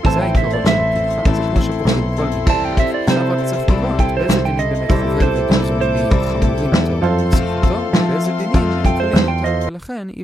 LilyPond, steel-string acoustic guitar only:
\new Staff \with { instrumentName = "Steel-string acoustic guitar" } { \time 4/4 \key c \major \tempo 4 = 99 <a, e a c' e' a'>8 <a c' e' a'>8 <a c' e' a'>8 <a c' e' a'>8 <a, e a c' e' a'>8 <a c' e' a'>4 <a c' e' a'>8 | <c e g c' e' a'>8 <g c' e' a'>8 <g c' e' a'>8 <g c' e' a'>8 <c e g c' e' a'>8 <g c' e' a'>4. | <c e g c' e' a'>8 <g c' e' a'>8 <g c' e' a'>4 <c e g c' e' a'>8 <g c' e' a'>4 <c' f' a'>8 | <f a c' f' a'>8 <c' f' a'>8 <a c' f' a'>8 <c' f' a'>8 <f a c' f' a'>8 <c' f' a'>4. | }